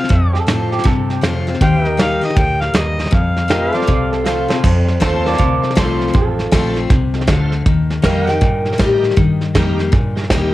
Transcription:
Already playing: C4 A4 C5 F5
0.04 snare
0.09 F2, kick, snare
0.33 A4, snare
0.47 A2 F3 A3 C4 F4, snare, hi-hat pedal
0.72 G4, snare
0.79 snare
0.84 G2 C3 A4, kick, snare
1.09 G4, snare
1.21 F2 F3 A3 C4 F4, snare, hi-hat pedal
1.47 C4 F4, snare
1.54 snare
1.61 D#2 D#3 G4 C5 F5 G5, kick, snare
1.85 A#4 D#5, snare
1.97 G3 A#3 D#4 G4 F5, snare, hi-hat pedal
2.21 D#4 G4 D#5, snare
2.30 snare
2.36 D2 A2 G5, kick, snare
2.61 F5, snare
2.74 D#2 G2 D#5, snare, hi-hat pedal
2.99 snare
3.06 snare
3.11 F2 F5, kick, snare
3.37 snare
3.48 F3 A3 C4 F4 G4 A#4, snare, hi-hat pedal
3.52 D#5
3.73 C4 F4 A4 C5 D5, snare
3.77 F5
3.82 snare
3.87 C2 C3, kick, snare
4.12 A4, snare
4.24 F3 A3 C4 F4, snare, hi-hat pedal
4.48 C4 F4 A4 C5, snare
4.63 F2, kick, snare, crash
4.88 snare
5.00 D#2 F3 A3 C4 F4 A4 C5 F5 A5, kick, snare, hi-hat pedal
5.25 A#4 D5, snare
5.33 snare
5.38 D2 C3, kick, snare
5.62 F4 A4 C5, muted fingered electric bass stroke, snare
5.70 snare
5.75 C2 F3 A3 C4 F4 A4 C5, kick, snare, hi-hat pedal
6.01 snare
6.08 snare
6.14 A1 F2 F4 A4, kick, snare
6.39 snare
6.52 A#1 F3 A3 C4 F4 A4 D5, kick, snare, hi-hat pedal
6.76 snare
6.90 C2 C3, kick, snare
7.14 F4 A4 D#5 A5, snare
7.21 G5, snare
7.26 D2 D3 F4 A4 C5 F5, kick, snare, hi-hat pedal
7.52 snare
7.66 D#2 D#3, kick, snare
7.90 snare
8.02 F2 G3 A#3 D#4 G4 A#4 D#5, kick, snare, hi-hat pedal
8.07 F5
8.27 D#4 G4, snare
8.32 G5
8.41 G2 A#2, kick, snare
8.65 D#4 G4 A#4, snare
8.73 snare
8.78 A2 G3 D#4 G4 A#4, kick, snare, hi-hat pedal
9.04 snare
9.10 snare
9.17 G2 D#3, kick, snare
9.41 snare
9.54 F2 G3 A#3 D#4 G4 A#4, kick, snare, hi-hat pedal
9.79 snare
9.92 G2 A#2, kick, snare
10.15 D#4 G4 A#4, snare
10.23 snare
10.29 D#2 G3 A#3 D#4 G4 A#4, kick, snare, hi-hat pedal

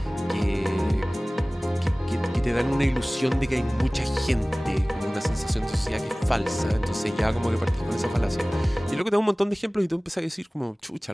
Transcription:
Already playing: C3 F3 G#3 D#4 F4
0.06 F2 D#4 F4 G#4 C5 G#5, low conga
0.18 high conga, shaker
0.30 cross-stick, shaker
0.41 F2 D#4 F4 G#4 C5 F5, kick, muted conga, high conga, low conga, shaker
0.55 shaker
0.66 cross-stick, shaker
0.78 D#2 D#4 F4 G#4 C5 A#5, muted conga, low conga, shaker
0.90 kick, shaker
1.02 F2, cross-stick
1.14 D#4 F4 G#4 C5 F5, muted conga, high conga, shaker
1.27 shaker
1.38 F2 D#4 F4 G#4 C5 F5, kick, cross-stick, low conga, shaker
1.51 muted conga, shaker
1.62 F2 D#4 F4 G#4 C5 F5, shaker
1.76 shaker
1.86 kick, cross-stick, muted conga, shaker
1.99 F2 D#4 F4 G#4 C5 G#5
2.11 high conga, shaker
2.24 cross-stick, shaker
2.35 C#2 C#3 G#3 C#4 F4 G#4 C5 F5, kick, muted conga, high conga, shaker
2.48 shaker
2.59 cross-stick, shaker
2.72 G#1 C#4 F4 G#4 C5 A#5, muted conga, low conga, shaker
2.83 kick, shaker
2.96 C#2, cross-stick
3.07 C#4 F4 G#4 C5 F5, muted conga, high conga, shaker
3.20 shaker
3.32 C#2 C#4 F4 G#4 C5 F5, kick, cross-stick, low conga, shaker
3.45 muted conga, shaker
3.55 C#2 C#4 F4 G#4 C5 F5, high conga, shaker
3.69 shaker
3.80 kick, cross-stick, muted conga, shaker
3.92 C#2 C#4 F4 G#4 C5 G#5, low conga
4.04 high conga, shaker
4.17 cross-stick, shaker
4.28 D#2 A#2 D#3 G3 D#4 G4 A#4 D#5, kick, muted conga, high conga, low conga, shaker
4.42 shaker
4.53 cross-stick, shaker
4.65 C2 G4 A#4 G5, muted conga, high conga, low conga, shaker
4.77 kick, shaker
4.89 D#2, cross-stick, shaker
5.01 G4 A#4 D#5, muted conga, high conga, shaker
5.14 shaker
5.25 D#2 G4 A#4 D#5, kick, cross-stick, high conga, low conga, shaker
5.38 muted conga, shaker
5.49 D#1, kick, shaker
5.62 G4 A#4 G5, shaker
5.74 kick, cross-stick, muted conga, shaker
5.86 D#2 G4 A#4 D#5, cross-stick, shaker
5.98 high conga, low conga, shaker
6.11 cross-stick, shaker
6.22 F2 C3 F3 G#3 D#4 F4 G#4 C5 F5, kick, muted conga, djembe tone, high conga, shaker
6.35 shaker
6.46 cross-stick, djembe tone, shaker
6.58 D#2 D#4 F4 G#4 C5 A#5, djembe slap, muted conga, low conga, shaker
6.70 kick, shaker
6.83 F2, cross-stick, djembe tone
6.94 D#4 F4 G#4 C5 F5, muted conga, high conga, shaker
7.07 djembe tone, shaker
7.19 F2 D#4 F4 G#4 C5 F5, kick, cross-stick, low conga, shaker
7.31 djembe slap, muted conga, djembe tone, shaker
7.42 F2 D#4 F4 G#4 C5 F5, high conga, shaker
7.56 shaker
7.67 kick, cross-stick, muted conga, djembe tone, shaker
7.79 F2 D#4 F4 G#4 C5 G#5, low conga
7.91 djembe tone, high conga, shaker
8.04 cross-stick, shaker
8.15 F2 D#4 F4 G#4 C5 F5, kick, muted conga, djembe tone, high conga, low conga, shaker
8.29 shaker
8.40 cross-stick, shaker
8.51 D#2 D#4 F4 G#4 C5 A#5, djembe slap, muted conga, djembe tone, low conga, shaker
8.64 kick, shaker
8.77 F2, cross-stick, djembe tone
8.87 D#4 F4 G#4 C5 F5, muted conga, high conga, shaker

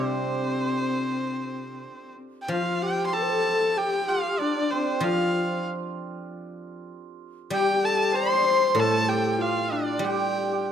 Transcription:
Already playing: C3 G3 C4 D4 F4 G4 A4 C5
2.42 G5
2.48 F3 F4 F5
2.83 G4 G5
3.06 C5 C6
3.13 A4 A5
3.23 C5
3.30 A4
3.62 A4
3.76 G4 G5
4.08 F4 F5
4.39 D4 D5
4.71 C4 C5
5.00 F3 F4 F5
7.50 G3 G4 G5
7.82 A4 A5
8.13 C5 C6
8.22 D5
8.30 C5
8.37 D5
8.46 C5
8.62 C5
8.75 A2 A4
8.79 A5
9.02 A4
9.08 G4 G5
9.33 G4 G5
9.39 F4 F5
9.71 D4 D5
9.99 G3 G4
10.04 G4 G5
10.52 G4

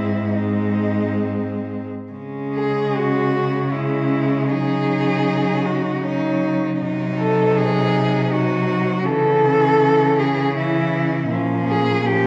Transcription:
Already playing: G#2 G#3 C4 E4
0.32 G#3 C4 D#4
2.11 C#3 G#3 C#4
2.54 G#4
2.95 F#4
3.70 G#3 C#4 E4
4.49 F#3 D#4 G#4
5.65 F#4
6.03 F#3 C#4 D#4
6.80 C3 F#3 D#4
7.19 A4
7.57 G#4
8.30 F#3 D#4 F#4
9.05 C#3 E3 C#4 A4
10.20 G#4
10.55 E3 C#4 E4
11.29 A#2 F3 C#4
11.68 G#4
12.04 F3 C#4 G4

